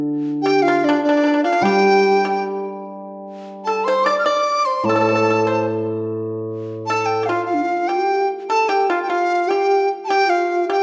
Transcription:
Already playing: D3
0.42 G4 G5
0.62 F4 F5
0.68 F4
0.84 D4 D5
0.89 D4
1.03 D4 D5
1.09 D4
1.17 D4
1.24 D4
1.34 D4
1.44 D4 F4 F5
1.53 D4
1.62 G3 G4 G5
2.25 G4
3.64 A4 A5
3.84 C5 C6
4.04 D5 D6
4.19 F6
4.26 D5 D6
4.65 C5 C6
4.84 A2 A5
4.88 A4
4.96 A4 C5
5.01 A4
5.09 A4 C5
5.15 A4
5.25 A4
5.30 A4
5.46 C5
6.86 A4 A5
7.06 G5
7.23 G4 F5
7.29 F4
7.45 F4 F5
7.54 D4
7.62 F4
7.88 G4 G5
8.50 A4 A5
8.69 G4 G5
8.89 F4 F5
9.03 G5
9.08 F4 F5
9.47 G4 G5
10.05 G4 A5
10.09 G4 G5
10.27 F4 F5
10.46 F4
10.68 G4 G5

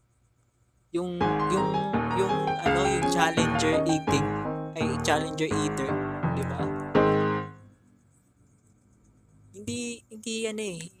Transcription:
1.21 G#1 G#2 G#5
1.39 C6
1.57 D#3 C4 G#4 A#5
1.74 G#5
1.93 D#1 D#2
2.11 A#5
2.29 D#3 C4 G#4 G#5
2.47 G5
2.66 C#2 C#3 F5
2.85 G5
3.02 F3 C#4 G#4 G#5
3.19 G5
3.37 D#1 D#2
3.55 F5
3.73 D#3 C#4 D#4 D#5
3.89 G5
4.07 G#1 G#2 G#5
4.44 D#3 C4 D#4
4.81 D#1 D#2
5.15 D#3 C4 D#4
5.51 G#1 G#2
5.88 G1 G2
6.23 F1 F2
6.59 G1 G2
6.95 G#2 D#3 C4 D#4 G#4 C5

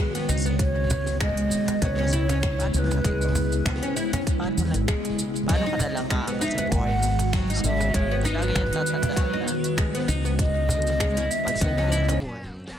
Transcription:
Already playing: D#3 G#3 B3 F#4 B4
0.00 G#3
0.15 B3, cajon slap, closed hi-hat, shaker
0.29 C#2 D#4, shaker
0.46 B3, shaker
0.59 C#3 B3 E4 C#5, kick, closed hi-hat, shaker
0.90 cajon bass, cajon slap, shaker
1.07 shaker
1.20 G#3 D#5, finger snap, kick, closed hi-hat, shaker
1.37 closed hi-hat, shaker
1.51 shaker
1.68 cajon slap, closed hi-hat, shaker
1.82 C#2 B3 C#5, kick, closed hi-hat, shaker
1.99 C#4
2.13 E4, shaker
2.29 C#4, cajon slap, closed hi-hat, shaker
2.43 finger snap, kick, closed hi-hat, shaker
2.60 closed hi-hat, shaker
2.74 C#2 C#5, shaker
2.78 B4
2.91 cajon slap, shaker
3.04 C#2 G#3, kick, closed hi-hat, shaker
3.21 shaker
3.35 cajon bass, cajon slap, shaker
3.52 shaker
3.66 C#2 B3, finger snap, kick, closed hi-hat, shaker
3.83 C#4, closed hi-hat, shaker
3.96 E4, shaker
4.13 C#4, cajon bass, cajon slap, closed hi-hat, shaker
4.27 kick, closed hi-hat, shaker
4.57 E2, shaker
4.74 G#1, closed hi-hat, shaker
4.88 G#3, finger snap, kick, closed hi-hat, shaker
5.05 cajon slap, closed hi-hat, shaker
5.19 shaker
5.36 shaker
5.49 D#3 F#3 B3 F#4 D#5, kick, closed hi-hat, shaker
5.66 D#4
5.79 cajon bass, cajon slap, shaker
5.97 shaker
6.10 G#3, finger snap, kick, closed hi-hat, shaker
6.27 B3, closed hi-hat, shaker
6.41 D#4 E5, shaker
6.58 B3, cajon slap, closed hi-hat, shaker
6.72 G#1 F#5 G#5, kick, closed hi-hat, shaker
7.03 shaker
7.19 cajon slap, closed hi-hat, shaker
7.33 F#3, finger snap, kick, closed hi-hat, shaker
7.50 D#4, closed hi-hat, shaker
7.64 G#1 E5, shaker
7.80 cajon slap, shaker
7.94 G#1 G#3 C#5, kick, closed hi-hat, shaker
8.11 B3
8.24 D#4 B4, cajon bass, cajon slap, shaker
8.42 B3, shaker
8.55 G#1, finger snap, kick, closed hi-hat, shaker
8.73 closed hi-hat, shaker
8.87 shaker
9.02 cajon bass, cajon slap, closed hi-hat, shaker
9.16 F#3, kick, closed hi-hat, shaker
9.33 D#4
9.48 shaker
9.64 closed hi-hat, shaker
9.78 G#3, finger snap, kick, closed hi-hat, shaker
9.95 B3, cajon slap, closed hi-hat, shaker
10.08 C#2 D#4, shaker
10.25 B3, shaker
10.39 C#3 G#3 E4 D#5, kick, closed hi-hat, shaker
10.69 cajon bass, cajon slap, shaker
10.87 shaker
11.00 G#3, finger snap, kick, closed hi-hat, shaker
11.17 E4, closed hi-hat, shaker
11.31 E5, shaker
11.47 cajon slap, closed hi-hat, shaker
11.61 C#2 B3 D#5, kick, closed hi-hat, shaker
11.78 C#4
11.92 E4, shaker
12.08 C#4, cajon slap, closed hi-hat, shaker

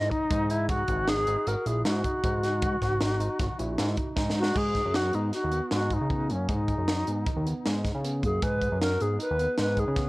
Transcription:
Already playing: G#2 D#5
0.10 D#4, kick, closed hi-hat
0.31 G#2 D#4, kick, closed hi-hat
0.50 D#4 E4, closed hi-hat
0.69 F#4, kick, closed hi-hat
0.88 G#1, kick, closed hi-hat
1.08 G#1 D#4 G#4, snare, closed hi-hat
1.27 G#1 D#4, closed hi-hat
1.47 G#1 F#4 A#4, closed hi-hat
1.66 A#1 E4 G#4, closed hi-hat
1.85 G#2 F#4, snare, closed hi-hat
2.05 D#4, kick, closed hi-hat
2.24 G#2 D#4, kick, closed hi-hat
2.44 D#4, snare, closed hi-hat
2.62 F#4, kick, closed hi-hat
2.82 G#1, kick, snare, closed hi-hat
3.01 G#1 D#4, snare, closed hi-hat
3.20 G#1 D#4, closed hi-hat
3.39 G#1 F#4, kick, snare, closed hi-hat
3.59 A#1 E4, closed hi-hat
3.78 G#2, snare, closed hi-hat
3.97 D#4, kick, closed hi-hat
4.16 G#2 D#4, kick, snare
4.30 snare
4.36 D#4 F#4
4.43 snare
4.55 G#2 G#4, kick, crash
4.75 kick, snare, closed hi-hat
4.85 F#2
4.94 F#4, snare, closed hi-hat
5.12 G#2 B3 D#4, closed hi-hat
5.32 D#4 F#4, snare, closed hi-hat
5.44 D#2
5.51 B3, closed hi-hat
5.71 G#2 F#4, snare, closed hi-hat
5.90 D#4, kick, closed hi-hat
6.01 C#3
6.09 B3, kick, closed hi-hat
6.29 F#2 A#3 C#4, closed hi-hat
6.49 G#2 D#4 G#4, kick, closed hi-hat
6.68 kick, closed hi-hat
6.78 F#2
6.88 F#4, snare, closed hi-hat
7.07 G#2 B3, closed hi-hat
7.26 D#4, kick, closed hi-hat
7.36 D#2
7.46 B3, closed hi-hat
7.66 G#2, snare, closed hi-hat
7.85 D#4, kick, snare, closed hi-hat
7.95 C#3
8.04 B3, closed hi-hat
8.23 F#2 A#3 G#4, kick, closed hi-hat
8.43 G#2 G#4 B4, kick, closed hi-hat
8.62 kick, closed hi-hat
8.72 F#2
8.82 F#4 A#4, snare, closed hi-hat
9.01 G#2 B3 G#4, closed hi-hat
9.19 D#4 B4, closed hi-hat
9.31 D#2
9.39 B3, closed hi-hat
9.58 G#2 B4, snare, closed hi-hat
9.77 D#4 G#4, kick, closed hi-hat
9.88 C#3
9.95 B3, kick, snare, closed hi-hat

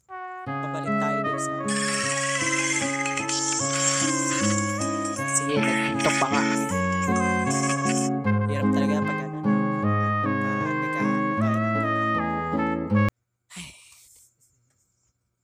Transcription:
0.11 F#4
0.46 C#3 G#4
0.86 G#3 E5
1.24 E4 D#5
1.33 C#5 D#5
1.60 C#5
1.64 G#3
2.03 C#3
2.39 E4 C5
2.73 A4
2.81 C#4 G#4
3.19 E4 A4
3.60 C#3 C#5
3.99 C#4 D#4 E4 C#5
4.10 C5
4.40 G#2 C#5
4.79 C#4 D#4 E4 D#5
5.17 C#3 C#5
5.56 A3 C#4 E4 A4
5.94 C#3 G#4
6.30 A3 C#4 E4 A4
6.70 F#2 C#5
7.07 A3 C#4 F#4 C5
7.12 C#5
7.20 C5
7.45 C#3 C#5
7.53 C#5
7.62 C#5
7.68 C#5
7.77 C#5
7.82 A3 C#4 F#4 C#5
8.24 G#2 C5
8.32 C5
8.40 C5
8.48 C5
8.55 C5
8.62 G#3 C4 D#4 C5
8.73 C5
8.80 C5
8.87 C5
8.95 C5
9.02 D#3 C5
9.43 C3 G#3 D#4 C#5
9.82 G#2 D#5
10.23 C3 G#3 D#4 C#5
10.61 D#3
10.66 C5
10.99 C3 G#3 D#4
11.05 C#5
11.37 A2
11.41 E5
11.48 D#5
11.56 E5
11.75 A3 C#4 E4
11.84 D#5
12.15 E2
12.20 G#4
12.52 A3 C#4 E4
12.59 A4
12.90 G#2
12.96 C#5

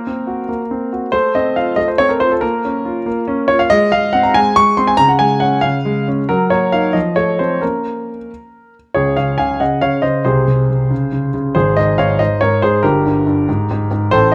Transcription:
Already playing: A#3 A#4
0.07 C4
0.27 F#4
0.49 A#3
0.71 C4
0.93 F#4
1.12 A3 C5
1.35 C4 D#5
1.56 F4 F5
1.76 A3 D#5
1.88 C5
1.98 C4 C#5
2.09 A#4
2.20 F4 C5
2.31 A4
2.41 A#3 A#4
2.65 C#4
2.85 F4
3.06 A#3
3.28 C#4
3.48 F4 C#5
3.59 F5
3.70 G#3 D#5
3.92 G#3 F5
4.13 C4 F#5
4.23 A#5
4.34 G#3 G#5
4.56 G#3 C#6
4.77 C4 C6
4.87 G#5
4.97 C#3 A#5
5.08 F#5
5.19 G#3 G#5
5.40 C#4 F#5
5.61 C#3 F5
5.85 G#3
6.08 C#4
6.29 F#3 A#4
6.50 A#3 C#5
6.72 A#3 D#4 F5
6.93 F3 D#5
7.16 A3 C#5
7.39 A3 C4 C5
7.61 A#3 C#4 A#4
8.94 C#2 C#3 G#4 C#5
9.16 C#3 C#5 F5
9.38 C#3 F5 G#5
9.60 C#3 D#5 F#5
9.81 C#3 C#5 F5
10.02 C#3 C5 D#5
10.25 C2 C3 G#4 C5
10.48 C3
10.70 C3
10.91 C#3
11.12 C#3
11.34 C#3
11.55 G#1 G#2 G#4 C5
11.77 G#2 C5 D#5
11.98 G#2 C#5 F5
12.19 G#2 C5 D#5
12.41 G#2 A#4 C#5
12.62 G#2 G#4 C5
12.83 G1 G2 G4 A#4
13.06 G2
13.27 G2
13.49 G#2
13.71 G#2
13.91 G#2
14.11 A1 A2 A4 C5

